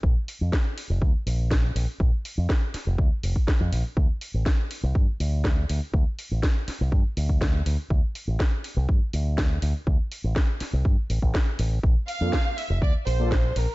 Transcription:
<<
  \new Staff \with { instrumentName = "Violin section" } { \time 4/4 \key d \minor \tempo 4 = 122 r1 | r1 | r1 | r1 |
r1 | r1 | r8 f''4 e''8 d''8 c''4 bes'8 | }
  \new Staff \with { instrumentName = "Analog polysynth" } { \time 4/4 \key d \minor r1 | r1 | r1 | r1 |
r1 | r1 | r8. <bes d' f' a' d''>16 r4. r16 <bes d' f' a' d''>16 r4 | }
  \new Staff \with { instrumentName = "Fingered electric bass" } { \clef bass \time 4/4 \key d \minor bes,,16 r8 f,16 r8. f,,16 d,16 r16 bes,,4 bes,,16 r16 | bes,,16 r8 f,16 r8. f,,16 d,16 r16 f,,16 r8 f,16 bes,,16 r16 | d,16 r8 a,,16 r8. c,16 g,16 r16 d,4 d,16 r16 | d,16 r8 a,,16 r8. c,16 g,16 r16 d,4 d,16 r16 |
d,16 r8 a,,16 r8. c,16 g,16 r16 d,4 d,16 r16 | d,16 r8 a,,16 r8. c,16 g,16 r16 a,,16 a,,16 r8 a,,16 r16 | bes,,16 r8 f,16 r8. f,,16 d,16 r16 bes,,4 bes,,16 r16 | }
  \new DrumStaff \with { instrumentName = "Drums" } \drummode { \time 4/4 bd8 hho8 <bd sn>8 hho8 bd8 hho8 <bd sn>8 hho8 | bd8 hho8 <bd sn>8 <hho sn>8 bd8 hho16 bd16 <bd sn>8 hho8 | bd8 hho8 <bd sn>8 hho8 bd8 hho8 <bd sn>8 hho8 | bd8 hho8 <bd sn>8 <hho sn>8 bd8 hho16 bd16 <bd sn>8 hho8 |
bd8 hho8 <bd sn>8 hho8 bd8 hho8 <bd sn>8 hho8 | bd8 hho8 <bd sn>8 <hho sn>8 bd8 hho16 bd16 <bd sn>8 hho8 | bd8 hho8 <bd sn>8 hho8 bd8 hho8 <bd sn>8 hho8 | }
>>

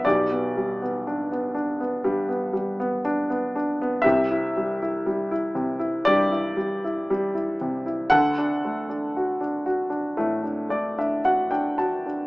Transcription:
<<
  \new Staff \with { instrumentName = "Grand piano" } { \time 4/4 \key d \mixolydian \tempo 4 = 59 << { r1 | r1 | r2 r8 d''16 e''16 fis''16 g''16 a''8 | } \\ { <g' d''>2. r4 | <g' e''>2 <g' d''>2 | <a' fis''>2. r4 | } >> }
  \new Staff \with { instrumentName = "Grand piano" } { \time 4/4 \key d \mixolydian <b,, b,>16 b16 g16 b16 d'16 b16 d'16 b16 <g, g>16 b16 g16 b16 d'16 b16 d'16 b16 | <c, c>16 e'16 g16 e'16 g16 e'16 c16 e'16 <g, g>16 e'16 g16 e'16 g16 e'16 c16 e'16 | <d, d>16 d'16 a16 d'16 fis'16 d'16 fis'16 d'16 <a, a>16 d'16 a16 d'16 fis'16 d'16 fis'16 d'16 | }
>>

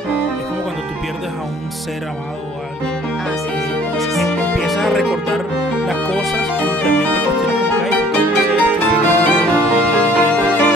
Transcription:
<<
  \new Staff \with { instrumentName = "Violin" } { \time 6/8 \key ees \major \tempo 4. = 90 c''4. bes'4. | g'4. g'8 aes'8 bes'8 | c''8 bes'8 ees''8 g''8. f''16 ees''8 | d''8 f''8 d''8 c''8 bes'8 aes'8 |
c''8 bes'8 ees''8 g''8. f''16 ees''8 | d''8 ees''8 c''8 bes'8 aes'8 g''8 | ees''8 g''8 bes''8 a''8 f''8 g''8 | f''2~ f''8 d''8 | }
  \new Staff \with { instrumentName = "Viola" } { \time 6/8 \key ees \major ees''4. bes'4. | bes'2~ bes'8 r8 | g'4. bes'4.~ | bes'4. aes'4. |
g'2. | bes'2. | aes'4. f'4. | d'8 bes'8 aes'8 f'8 g'8 f'8 | }
  \new Staff \with { instrumentName = "Cello" } { \time 6/8 \key ees \major d'8 c'8 ees'8 g'8 f'8 c'8 | bes2~ bes8 r8 | c'8 bes8 ees'8 g'8. f'16 ees'8 | d'8 f'8 d'8 c'8 bes8 aes8 |
c'8 bes8 ees'8 g'8. f'16 ees'8 | d'8 ees'8 c'8 bes8 aes8 g'8 | ees'8 g'8 bes'8 a'8 f'8 g'8 | f'2~ f'8 d'8 | }
  \new Staff \with { instrumentName = "Grand piano" } { \time 6/8 \key ees \major c,8 g8 <ees' c''>8 d,8 aes8 <f' bes'>8 | ees,8 g8 ees'8 bes'8 g'8 bes'8 | ees,8 <bes ees' bes'>8 <bes ees' bes'>8 <bes ees' bes'>8 <bes ees' bes'>8 <bes ees' bes'>8 | f,8 <bes aes' bes'>8 <bes aes' bes'>8 <bes aes' bes'>8 <bes aes' bes'>8 <bes aes' bes'>8 |
ees,8 <bes g' bes'>8 <bes g' bes'>8 <bes g' bes'>8 <bes g' bes'>8 <bes g' bes'>8 | g,8 <bes g' bes'>8 <bes g' bes'>8 <bes g' bes'>8 <bes g' bes'>8 <bes g' bes'>8 | aes,8 <aes ees' c''>8 <aes ees' c''>8 a,8 <f ees' c''>8 <f ees' c''>8 | bes,8 <aes d' bes'>8 <aes d' bes'>8 <aes d' bes'>8 <aes d' bes'>8 <aes d' bes'>8 | }
  \new Staff \with { instrumentName = "Violin" } { \time 6/8 \key ees \major g''4. aes''4. | g''2~ g''8 r8 | c'8 bes8 ees'8 g'8. f'16 ees'8 | d'8 f'8 d'8 c'8 bes8 aes8 |
bes2.~ | bes2. | c'4. a4. | bes4. bes4. | }
>>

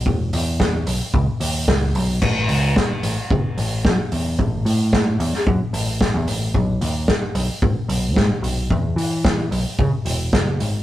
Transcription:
<<
  \new Staff \with { instrumentName = "Picked electric bass" } { \clef bass \time 4/4 \key e \major \tempo 4 = 111 e,,8 e,4 b,,16 r16 cis,16 r16 dis,8 cis,8 b,,8 | a,,8 cis,8 r8 a,,16 r16 fis,,16 r16 a,,8 fis,16 r16 e,8 | a,,8 a,4 e,16 r16 fis,16 r16 a,,8. e,16 a,,8 | b,,8 dis,8 r8 b,,16 r16 gis,,16 r16 b,,8 gis,16 r16 b,,8 |
e,8 e4 b,,16 r16 cis16 r16 e,,8 fis,,8 gis,,8 | }
  \new DrumStaff \with { instrumentName = "Drums" } \drummode { \time 4/4 bd8 hho8 <bd sn>8 hho8 bd8 hho8 <bd sn>8 hho8 | <cymc bd>8 hho8 <bd sn>8 hho8 bd8 hho8 <bd sn>8 hho8 | bd8 hho8 <bd sn>8 hho16 sn16 bd8 hho8 <bd sn>8 hho8 | bd8 hho8 <bd sn>8 hho8 bd8 hho8 <bd sn>8 hho8 |
bd8 hho8 <bd sn>8 hho8 bd8 hho8 <bd sn>8 hho8 | }
>>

